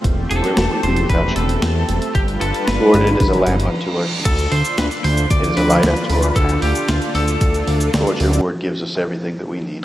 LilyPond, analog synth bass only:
\new Staff \with { instrumentName = "Analog synth bass" } { \clef bass \time 4/4 \key d \dorian \tempo 4 = 114 e,,8 e,,8 e,,8 e,,8 e,,8 e,,8 e,8 e,,8 | g,,8 g,,8 g,,8 g,,8 g,,8 g,,8 r4 | d,8 d,8 d,8 d,8 d,8 d,8 d,8 d,8 | d,8 d,8 d,8 d,8 d,8 d,8 d,8 d,8 | }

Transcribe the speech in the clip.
Where would we be without your word? Lord, it is a lamp unto our feet. It is a light unto our path. Lord, your word gives us everything that we need.